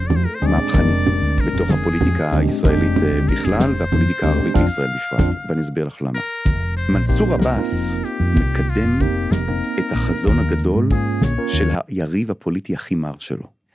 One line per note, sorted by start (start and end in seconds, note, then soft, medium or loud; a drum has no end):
0.00 0.11 F1 medium
0.07 0.25 F2 medium
0.07 0.17 D5 medium
0.07 closed hi-hat medium
0.07 low conga medium
0.16 0.26 C5 medium
0.25 0.36 A#4 medium
0.25 muted fretless electric bass stroke soft
0.35 0.48 C5 medium
0.42 0.57 D2 medium
0.42 0.70 G#3 medium
0.42 0.70 C4 medium
0.42 0.70 D4 medium
0.42 0.70 G#4 medium
0.42 closed hi-hat medium
0.46 1.42 D5 medium
0.58 muted fretless electric bass stroke soft
0.58 low conga medium
0.73 1.18 F1 loud
0.73 1.83 G#3 medium
0.73 1.84 C4 medium
0.73 1.84 D4 medium
0.73 1.84 A#4 medium
0.73 kick loud
0.73 closed hi-hat medium
0.73 high conga medium
1.06 closed hi-hat medium
1.06 low conga loud
1.22 1.36 D2 medium
1.38 1.73 A#4 medium
1.38 muted fretless electric bass stroke soft
1.38 kick medium
1.38 closed hi-hat medium
1.38 low conga soft
1.53 2.02 F1 medium
1.53 low conga medium
1.69 2.42 G#4 medium
1.69 snare medium
1.69 closed hi-hat medium
1.69 high conga loud
2.01 2.16 F2 medium
2.01 closed hi-hat medium
2.01 low conga loud
2.17 muted fretless electric bass stroke soft
2.32 2.47 D2 medium
2.32 2.60 G#3 medium
2.32 2.61 C4 medium
2.32 2.61 D4 medium
2.32 2.61 G4 medium
2.32 closed hi-hat medium
2.48 muted fretless electric bass stroke soft
2.48 low conga medium
2.64 3.09 F1 loud
2.64 3.75 G#3 medium
2.64 3.75 C4 medium
2.64 3.75 D4 medium
2.64 3.75 G4 medium
2.64 3.30 G4 medium
2.64 kick loud
2.64 closed hi-hat medium
2.64 high conga loud
2.96 closed hi-hat medium
2.96 low conga loud
3.11 3.26 D2 medium
3.28 3.46 A#4 medium
3.28 muted fretless electric bass stroke soft
3.28 kick medium
3.28 closed hi-hat medium
3.28 low conga soft
3.44 3.93 F1 medium
3.44 3.60 G#4 medium
3.44 low conga medium
3.60 4.52 C5 medium
3.60 snare medium
3.60 closed hi-hat medium
3.60 high conga medium
3.92 4.06 F2 medium
3.92 closed hi-hat medium
3.92 low conga medium
4.23 4.38 D2 medium
4.23 4.51 G#3 medium
4.23 4.51 C4 medium
4.23 4.51 D4 medium
4.23 4.51 G4 medium
4.23 closed hi-hat medium
4.39 muted fretless electric bass stroke soft
4.39 low conga medium
4.54 4.68 F2 medium
4.54 4.65 C4 loud
4.54 4.65 D4 loud
4.54 4.65 F4 loud
4.54 5.79 F5 medium
4.54 kick medium
4.54 snare medium
4.54 high conga medium
5.18 5.31 F2 medium
5.18 5.29 C4 medium
5.18 5.29 D4 medium
5.18 5.29 F4 medium
5.18 kick medium
5.18 snare medium
5.18 high conga loud
6.14 6.74 A#4 medium
6.45 6.90 F1 medium
6.45 kick medium
6.45 closed hi-hat medium
6.45 high conga medium
6.45 low conga soft
6.77 7.07 C5 medium
6.77 closed hi-hat medium
6.92 7.41 A#1 medium
6.92 low conga medium
7.08 7.50 A#3 medium
7.08 7.50 C4 medium
7.08 7.50 D#4 medium
7.08 7.50 G4 medium
7.08 7.41 C5 medium
7.08 kick medium
7.08 closed hi-hat soft
7.39 7.55 C2 medium
7.39 8.06 A#4 medium
7.39 snare medium
7.39 closed hi-hat medium
7.39 high conga medium
7.56 8.67 A#3 medium
7.56 8.67 C4 medium
7.56 8.67 D#4 medium
7.56 8.67 F4 medium
7.56 low conga medium
7.72 8.01 F1 medium
7.72 closed hi-hat medium
8.04 8.71 G4 medium
8.04 closed hi-hat medium
8.19 8.34 F2 medium
8.19 low conga medium
8.36 8.80 C2 medium
8.36 kick loud
8.36 closed hi-hat medium
8.36 high conga medium
8.36 low conga soft
8.69 9.03 F4 medium
8.69 closed hi-hat medium
8.83 9.27 F1 medium
8.83 low conga medium
9.00 9.41 A#3 medium
9.00 9.41 C4 medium
9.00 9.42 D#4 medium
9.00 9.33 G4 medium
9.00 9.42 G4 medium
9.00 kick medium
9.00 closed hi-hat soft
9.30 9.60 F1 medium
9.30 10.27 A#4 medium
9.30 snare medium
9.30 closed hi-hat medium
9.30 high conga medium
9.48 10.27 A#3 medium
9.48 10.27 C4 medium
9.48 10.28 D#4 medium
9.48 10.27 A#4 medium
9.48 low conga medium
9.64 closed hi-hat medium
9.94 10.09 A#1 medium
9.94 closed hi-hat medium
10.10 low conga medium
10.26 10.71 D#2 medium
10.26 10.61 A#4 medium
10.26 kick medium
10.26 closed hi-hat medium
10.26 high conga medium
10.26 low conga soft
10.59 closed hi-hat medium
10.74 11.22 G#2 medium
10.74 low conga medium
10.91 11.32 A#3 medium
10.91 11.32 C#4 medium
10.91 11.32 F4 medium
10.91 11.26 G#4 medium
10.91 11.32 G#4 medium
10.91 kick medium
10.91 closed hi-hat soft
11.21 11.36 A#1 medium
11.21 11.75 C#5 medium
11.21 snare medium
11.21 closed hi-hat medium
11.21 high conga medium
11.38 11.75 A#3 medium
11.38 11.75 C#4 medium
11.38 11.75 F4 medium
11.38 11.75 A#4 medium
11.53 11.75 D#2 medium
11.53 closed hi-hat medium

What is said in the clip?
מהפכני בתוך הפוליטיקה הישראלית אה, בכלל והפוליטיקה הערבית בישראל בפרט, ואני אסביר לך למה. מנסור עבאס מקדם את החזון הגדול של היריב הפוליטי הכי מר שלו.